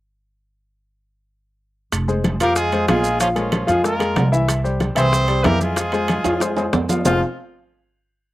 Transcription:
1.92 F1, high bongo, high conga, high timbale, maracas
2.08 G#3 G#4 C5, high conga, maracas
2.24 high bongo, high conga, high timbale, low timbale, maracas
2.40 F2 F3 A#3 F4 G4 A#4 F5, high timbale, maracas
2.56 G#3 F4 G#4, high bongo, high conga, maracas
2.72 G#3 G#4 C5, high conga, high timbale, maracas
2.88 A#1 F3 G#3 F4 G#4 F5, high bongo, low bongo, high conga, high timbale, low timbale, maracas
3.04 maracas
3.20 F3 C#4 F4 F5, high bongo, high conga, high timbale, maracas
3.36 F3 G#3 C#4 F4 G#4 A#4, high conga, high timbale, maracas
3.52 high bongo, high conga, high timbale, low timbale, maracas
3.67 F2 F3 G#3 F4 G#4 F5, high bongo, high conga, high timbale, maracas
3.83 G#3 A#3 F4 G#4 A#4, high bongo, high conga, maracas
3.99 G#3 G#4 A#4, high bongo, high conga, high timbale, maracas
4.16 C2, high bongo, low bongo, high conga, high timbale, low timbale, maracas
4.32 E3 E4 E5, high bongo, maracas
4.48 high bongo, high conga, high timbale, maracas
4.64 G3 G4 C5, high conga, maracas
4.80 high bongo, high conga, high timbale, low timbale, maracas
4.95 C2 E3 C4 E4 G#4 C5 E5, high conga, high timbale, maracas
5.13 high bongo, high conga, maracas
5.27 G3 G4 C5, high conga, high timbale, maracas
5.43 F2 E3 A#3 E4 G4 A#4 E5, high bongo, low bongo, high conga, high timbale, low timbale, maracas
5.61 G#3 F4 G#4, high conga, maracas
5.76 F3 F4 F5, high bongo, high timbale, maracas
5.92 G#3 G#4 C5, high conga, high timbale, maracas
6.08 high bongo, high conga, high timbale, low timbale, maracas
6.24 F2 F3 F4 F5, high bongo, high conga, high timbale, maracas
6.40 G#3 G#4 C5, high bongo, high conga, high timbale, maracas
6.57 G#3 G#4 C5, high bongo, high conga, high timbale, maracas
6.73 F2, high bongo, low bongo, high conga, low timbale, maracas
6.89 F3 F4 F5, high bongo, high conga, low timbale, maracas
7.05 F1 F3 C4 F4 G#4 C5 F5, low bongo, low conga, low timbale, maracas

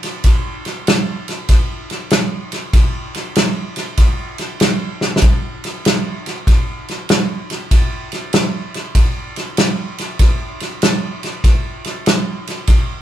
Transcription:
0.03 snare, ride
0.24 kick, snare, ride
0.65 snare, ride
0.87 snare, ride
1.28 snare, ride
1.48 kick, snare, ride
1.90 snare, ride
2.10 snare, ride
2.52 snare, ride
2.73 kick, snare, ride
3.14 snare, ride
3.35 snare, ride
3.76 snare, ride
3.97 kick, snare, ride
4.38 snare, ride
4.60 snare, ride
5.01 snare
5.16 snare
5.22 kick, snare, ride
5.64 snare, ride
5.85 snare, ride
6.26 snare, ride
6.47 kick, snare, ride
6.88 snare, ride
7.09 snare, ride
7.50 snare, ride
7.71 kick, snare, ride
8.12 snare, ride
8.33 snare, ride
8.74 snare, ride
8.95 kick, snare, ride
9.36 snare, ride
9.57 snare, ride
9.98 snare, ride
10.19 kick, snare, ride
10.60 snare, ride
10.82 snare, ride
11.23 snare, ride
11.44 kick, snare, ride
11.84 snare, ride
12.06 snare, ride
12.47 snare, ride
12.67 kick, snare, ride

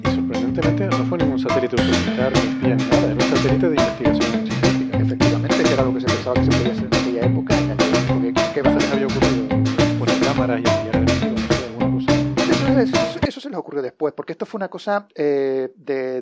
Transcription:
0.04 F2 C4, kick, cross-stick
0.34 C4, closed hi-hat
0.48 C2
0.62 A#1 D4, kick, cross-stick
0.92 C4, cross-stick, closed hi-hat
1.20 G1 C4, kick
1.49 G2 E4, cross-stick, closed hi-hat
1.77 F2 C4, kick, crash
1.92 snare
2.07 A3
2.20 D2
2.34 C4, kick, snare
2.62 C2 C4
2.78 snare
2.91 C2 D4, kick, snare
3.19 C4, snare
3.34 C2, snare
3.49 C4, kick
3.77 C#2 E4, snare
4.05 D2 D4, kick
4.20 snare
4.34 A3
4.49 C2, snare
4.63 C4, kick, snare
4.93 A1 C4
5.20 A#1 D4, kick, snare
5.50 C4, snare
5.64 A#1, snare
5.78 C4, kick
6.07 G1, snare
6.36 F1 C4, kick
6.50 snare
6.66 A3
6.78 D2
6.92 C4, kick, snare
7.22 A#1 C4
7.50 C2 D4, kick, snare
7.79 C4, snare
7.92 C2, snare
8.07 C4, kick
8.36 E2 E4, snare
8.65 D2 D4, kick
8.79 snare
8.94 A3
9.08 C2, snare
9.22 C4, kick, snare
9.51 A1 C4
9.65 snare
9.78 A#1 D4, kick, snare
10.07 C4, snare
10.21 A#1, snare
10.36 C4, kick
10.65 G1 E4, snare
10.93 F1 C4, kick
11.07 snare
11.22 A3
11.36 D2, snare
11.50 kick, snare
11.80 C2 C4
12.08 C2 D4, kick, snare
12.37 C4, snare
12.51 C2, snare
12.65 C4, kick
12.93 C#2 E4, snare

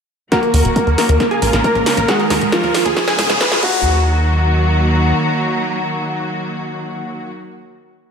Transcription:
0.32 D#3 F#3 A#3 F#4 A#4 F#5, kick, snare, closed hi-hat, riser
0.43 A#4, closed hi-hat
0.54 D#2 A#4, open hi-hat
0.65 D#1, closed hi-hat
0.76 A#4, kick, closed hi-hat
0.87 D#2 A#4, closed hi-hat
0.98 A#3 A#4, snare, open hi-hat
1.09 D#2 A#4, closed hi-hat
1.20 C#3 G#3 F4 A#4, kick, snare, closed hi-hat
1.31 G#4 G#5, closed hi-hat
1.42 A#1 A#4, open hi-hat
1.53 A#1 A#4, snare, closed hi-hat
1.64 A#3 A#4 A#5, kick, closed hi-hat
1.75 A#1 A#4, closed hi-hat
1.86 A#4, snare, open hi-hat
1.97 A#1 A#4, closed hi-hat
2.08 D#3 G#3 F#4 G#4 F#5, kick, snare, closed hi-hat
2.19 A#4, closed hi-hat
2.30 D#2 A#4, snare, open hi-hat
2.41 D#1, closed hi-hat
2.52 F3 F4 A#4, kick, snare, closed hi-hat
2.63 D#2 A#4, closed hi-hat
2.75 snare, open hi-hat
2.85 D#2 G#4, closed hi-hat
2.97 C#3 G#3 B3 G#4, kick, snare, closed hi-hat
3.08 G#4 G#5, snare, closed hi-hat
3.19 C#2 G#4, snare, open hi-hat
3.30 C#2 G#4, snare, closed hi-hat
3.41 B4 B5, kick, snare, closed hi-hat
3.52 C#2 G#4, snare, closed hi-hat
3.63 D#2 D#3 F#3 A#3 F#4 A#5, kick, crash

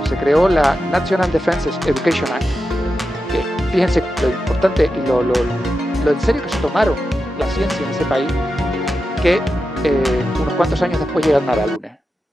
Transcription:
Already playing: C3 G#3 D#4 F5
0.06 F1 F3 F4, kick, closed hi-hat
0.35 F1 F4 G#4 D#5, closed hi-hat
0.50 F1 F4 G#4 D#5, closed hi-hat
0.64 F1, snare, clap, closed hi-hat
0.79 F2
0.94 F1 F4 G#4 D#5, closed hi-hat
1.09 closed hi-hat
1.23 F1, kick, clap
1.53 F1 F4 G#4 D#5, clap
1.67 F4 G#4 D#5
1.82 F#1, clap
1.97 clap
2.12 F1 F4 G#4 D#5, clap
2.26 F4 G#4 F5, clap
2.41 A#1 C3 F3 A3 F4 A4, kick, crash
2.56 A3
2.70 A#1 F4 A4 C5, closed hi-hat
2.85 A#1 C5
3.00 A#1 C6, snare, clap, closed hi-hat
3.15 A#2 A6
3.29 A#1 F4 A4 C5 A5 E7, closed hi-hat
3.44 F4 A4 C5 E7
3.59 A#1 C3 F5, kick, closed hi-hat
3.74 A3
3.88 A#1 F4 A4 C5 F5, kick, closed hi-hat
4.03 F4 A4 C5 D#5
4.18 C2 D#5 C6, snare, clap, closed hi-hat
4.32 A6
4.47 A#1 F4 A4 C5 C#5 E7, kick, closed hi-hat
4.62 F4 A4 D#5 E7
4.76 A#1 C#3 A#3 C#4, kick, closed hi-hat
4.91 A#3
5.06 A#1 C#4 F4 A#4 C5, closed hi-hat
5.20 A#1 C5
5.35 A#1 C#5, snare, clap, closed hi-hat
5.50 A#2 A#5
5.64 A#1 C#4 A#4 C5 F6, closed hi-hat
5.79 C#4 A#4 D#5 C7
5.94 A#1 C#3, closed hi-hat
6.09 A#3
6.23 A#1 C#4 F4 A#4 C5, kick, closed hi-hat
6.38 C#4 A#4 C5
6.53 C2 C#5, snare, clap, closed hi-hat
6.68 A#5
6.82 A#1 C#4 A#4 C5 F6, closed hi-hat
6.97 C#4 A#4 C5 C7
7.12 A#1 C#3 F#3 F#4 A#4 C#5, kick, closed hi-hat
7.26 A#3
7.41 A#1 C#4 F#4 A#4 C#5, closed hi-hat
7.56 A#1 A#4
7.70 A#1 C#5, snare, clap, closed hi-hat
7.85 A#2 A#5
8.00 A#1 C#4 F#4 A#4 F5 F#6, closed hi-hat
8.14 C#4 F#4 A#4 A#6
8.29 A#1 C#3, kick, closed hi-hat
8.44 A#3
8.58 A#1 C#4 F#4 A#4, kick, closed hi-hat
8.73 C#4 F#4 A4 A#4
8.88 C2 C#5, snare, clap, closed hi-hat
9.03 A#5
9.17 A#1 C#4 F#4 A#4 D#5 F#6, kick, closed hi-hat
9.32 C#4 F#4 A#4 A#6
9.47 A#1 D#3 D#4 F#4, kick, closed hi-hat
9.62 A#3
9.76 A#1 C#4 D#4 F#4 C#5, closed hi-hat
9.91 A#1 F#4
10.06 A#1 D#5, snare, clap
10.20 A#2 A#5
10.35 A#1 D#4 F#4 C#5 C#6, closed hi-hat
10.50 D#4 F#4 C#5 F#6
10.64 A#1 D#3, kick, closed hi-hat
10.79 A#3
10.94 A#1 C#4 D#4 F#4 C#5, kick, closed hi-hat
11.09 D#4 F#4 C5
11.23 C2 D#5, snare, clap, closed hi-hat
11.38 A#5
11.53 A#1 D#4 F#4 C#5 C#6, open hi-hat
11.68 D#4 F#4 C#5 F#6

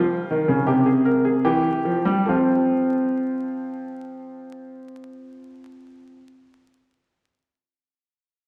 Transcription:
Already playing: F3 F4
0.30 D#3
0.48 C#3
0.67 C3 G4
0.86 G#4
1.05 A#4
1.25 G#4
1.45 E3 G4
1.85 F3
2.05 G3
2.26 F3 C4 F4 A4

